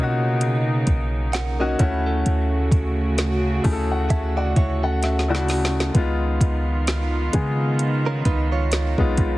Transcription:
0.00 0.84 B2 loud
0.00 1.76 B2 medium
0.00 1.76 C#3 medium
0.00 1.59 A#3 medium
0.00 1.75 A#3 medium
0.00 1.60 C#4 medium
0.00 1.61 D#4 medium
0.00 1.76 D#4 medium
0.00 1.81 F4 medium
0.00 0.03 F#4 medium
0.00 1.01 F#4 medium
0.00 1.81 G#4 medium
0.41 closed hi-hat medium
0.87 1.76 B1 loud
0.87 kick medium
0.87 closed hi-hat medium
1.33 1.59 A#4 medium
1.33 1.59 F#5 medium
1.33 snare loud
1.33 closed hi-hat medium
1.59 1.79 A#3 medium
1.59 1.78 C#4 medium
1.59 1.80 D#4 medium
1.59 1.79 F#4 medium
1.59 1.79 D#5 medium
1.79 2.24 D2 loud
1.79 5.91 C#3 medium
1.79 3.28 A3 medium
1.79 5.91 A3 medium
1.79 3.29 C#4 medium
1.79 2.05 E4 medium
1.79 3.29 E4 medium
1.79 5.91 F#4 medium
1.79 3.29 F#4 loud
1.79 2.05 C#5 medium
1.79 kick loud
1.79 closed hi-hat medium
2.06 3.41 C#4 medium
2.06 3.41 A4 medium
2.26 2.70 D2 loud
2.26 closed hi-hat medium
2.72 3.60 D2 loud
2.72 kick loud
2.72 closed hi-hat medium
3.18 snare loud
3.18 closed hi-hat medium
3.64 4.09 D2 loud
3.64 4.66 A3 medium
3.64 4.67 C#4 medium
3.64 4.67 E4 medium
3.64 3.72 G#4 medium
3.64 3.89 A5 medium
3.64 kick medium
3.64 open hi-hat medium
3.72 4.71 A4 medium
3.92 4.09 F#5 medium
4.10 4.54 D2 loud
4.10 4.36 G#4 medium
4.10 4.36 E5 medium
4.10 4.35 A5 medium
4.10 kick loud
4.10 closed hi-hat medium
4.37 4.56 F#4 medium
4.37 4.55 D5 medium
4.37 4.55 F#5 medium
4.56 5.91 D2 loud
4.56 4.82 E4 medium
4.56 4.82 C#5 medium
4.56 4.81 E5 medium
4.56 kick loud
4.56 closed hi-hat medium
4.83 5.91 C#4 medium
4.83 5.91 A4 medium
4.83 5.01 F#5 medium
5.03 5.28 E5 medium
5.03 snare medium
5.03 closed hi-hat medium
5.19 snare medium
5.28 5.72 C#3 medium
5.28 5.72 A3 medium
5.28 5.72 E4 medium
5.28 5.73 F#4 medium
5.28 5.91 D5 medium
5.35 snare medium
5.48 snare medium
5.48 open hi-hat medium
5.65 snare loud
5.80 snare medium
5.94 6.39 C#2 loud
5.94 9.38 D#3 medium
5.94 6.82 G#3 medium
5.94 6.82 B3 medium
5.94 9.38 B3 medium
5.94 6.83 D#4 medium
5.94 9.38 F4 medium
5.94 6.83 F4 medium
5.94 kick loud
5.94 closed hi-hat medium
6.41 7.30 C#2 loud
6.41 kick medium
6.41 closed hi-hat medium
6.87 snare loud
6.87 closed hi-hat medium
7.33 8.22 C#3 loud
7.33 8.36 G#3 medium
7.33 8.36 B3 medium
7.33 8.36 D#4 medium
7.33 8.37 G#4 medium
7.33 kick medium
7.33 closed hi-hat medium
7.79 closed hi-hat medium
8.06 8.25 C#4 medium
8.06 8.25 A#4 medium
8.25 8.96 C#2 loud
8.25 8.51 D#4 medium
8.25 8.51 B4 medium
8.25 kick medium
8.25 closed hi-hat medium
8.52 9.38 F4 medium
8.52 9.38 C#5 medium
8.72 snare loud
8.72 closed hi-hat medium
8.98 9.38 B1 loud
8.98 9.38 G#3 medium
8.98 9.38 B3 medium
8.98 9.38 D#4 medium
8.98 9.38 F4 medium
8.98 kick medium
9.17 kick medium
9.17 closed hi-hat medium

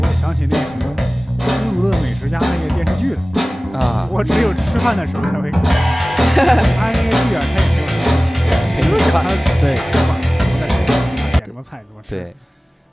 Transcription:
0.03 0.25 E1 medium
0.03 kick loud
0.03 open hi-hat soft
0.33 0.45 E1 medium
0.51 0.73 G1 medium
0.51 snare loud
0.51 open hi-hat soft
0.81 0.93 G1 medium
0.81 kick medium
0.98 1.20 B1 medium
0.98 kick medium
0.98 open hi-hat soft
1.28 1.40 B1 medium
1.38 snare soft
1.45 1.66 C2 medium
1.45 snare medium
1.45 open hi-hat soft
1.75 1.88 A#1 medium
1.92 2.14 B1 medium
1.92 kick loud
1.92 open hi-hat medium
2.22 2.35 B1 medium
2.39 2.61 D2 medium
2.39 snare loud
2.39 open hi-hat soft
2.70 2.82 D2 medium
2.70 kick medium
2.87 3.09 F#2 medium
2.87 kick medium
2.87 open hi-hat soft
3.16 3.29 F#2 medium
3.33 3.55 G2 medium
3.33 snare loud
3.33 open hi-hat soft
3.64 3.76 G2 medium
3.81 4.03 B1 medium
3.81 kick medium
3.81 open hi-hat soft
4.11 4.24 B1 medium
4.28 4.50 D2 medium
4.28 snare medium
4.28 open hi-hat soft
4.58 4.71 D2 medium
4.58 kick medium
4.67 kick medium
4.76 4.97 F#2 medium
4.76 kick medium
4.76 snare medium
4.91 kick soft
5.05 5.18 F#2 medium
5.14 mid tom medium
5.22 5.44 G2 medium
5.22 mid tom medium
5.52 5.65 D#2 medium
5.52 floor tom medium
5.63 snare medium
5.70 5.88 E1 loud
5.70 kick loud
5.70 crash loud
6.00 6.10 G1 medium
6.00 ride medium
6.17 6.35 E1 medium
6.17 snare loud
6.17 ride medium
6.46 6.57 E1 medium
6.46 ride medium
6.57 snare soft
6.64 6.82 B1 medium
6.64 kick loud
6.64 ride medium
6.94 7.04 D2 medium
6.94 kick medium
6.94 ride medium
7.11 7.29 B1 medium
7.11 snare loud
7.11 ride medium
7.41 7.51 D2 medium
7.41 ride medium
7.58 7.76 E1 medium
7.58 kick loud
7.58 ride loud
7.88 7.98 A1 medium
7.88 ride medium
7.97 snare soft
8.04 8.24 E1 medium
8.04 snare loud
8.04 ride medium
8.35 8.45 E1 medium
8.35 ride medium
8.45 snare soft
8.52 8.70 A1 medium
8.52 kick loud
8.52 ride loud
8.82 8.92 C2 medium
8.82 kick medium
8.82 ride medium
8.99 9.17 E2 medium
8.99 snare loud
8.99 ride loud
9.29 9.39 D2 medium
9.29 ride medium
9.46 9.64 E1 medium
9.46 kick loud
9.46 ride loud
9.75 9.85 G1 medium
9.75 ride medium
9.92 10.10 E1 medium
9.92 snare loud
9.92 ride medium
10.22 10.33 E1 medium
10.22 ride medium
10.40 10.58 B1 medium
10.40 kick medium
10.40 ride medium
10.70 10.80 D2 medium
10.70 kick medium
10.70 ride medium
10.86 11.04 B1 medium
10.86 snare loud
10.86 ride medium
11.16 11.27 D2 medium
11.16 ride medium
11.34 11.39 E1 loud
11.34 kick loud
11.34 ride loud

